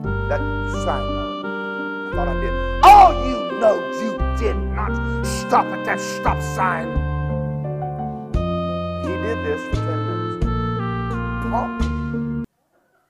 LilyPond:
<<
  \new Staff \with { instrumentName = "Cor anglais" } { \time 3/4 \key f \mixolydian \tempo 4 = 87 bes'4 d''4 bes'4 | c''4 d''4 c''4 | g'8 r8 bes'8 c''4.~ | c''2 r4 |
ees''4 c''4 a'4 | a'8 g'8 f'4. r8 | }
  \new Staff \with { instrumentName = "Grand piano" } { \time 3/4 \key f \mixolydian r2. | r2. | r2. | r4. c''8 d''16 fis''16 fis''8 |
r2. | r2. | }
  \new Staff \with { instrumentName = "Grand piano" } { \time 3/4 \key f \mixolydian g8 d'8 g8 d'8 g8 d'8 | f8 c'8 f'8 c'8 g'8 c'8 | c8 g8 bes8 g8 ees'8 g8 | d8 bes8 d8 a8 fis'8 a8 |
f8 c'8 ees'8 c'8 ees'8 f8 | bes8 bes8 bes8 bes8 bes8 bes8 | }
  \new Staff \with { instrumentName = "Upright bass" } { \clef bass \time 3/4 \key f \mixolydian g,,2 r4 | f,,2 r4 | c,2 r4 | d,4 d,2 |
f,2 a,4 | bes,,2 d,4 | }
  \new DrumStaff \with { instrumentName = "Drums" } \drummode { \time 3/4 r4 r4 r4 | r4 r4 r4 | r4 r4 r4 | r4 r4 r4 |
<hh bd>4 hh4 <hh ss>4 | <hh bd>4 hh4 <hh ss>4 | }
>>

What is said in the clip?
That sign. I went, I thought I did. Oh, you know you did not stop at that stop sign. And he did this for 10 minutes. Punk.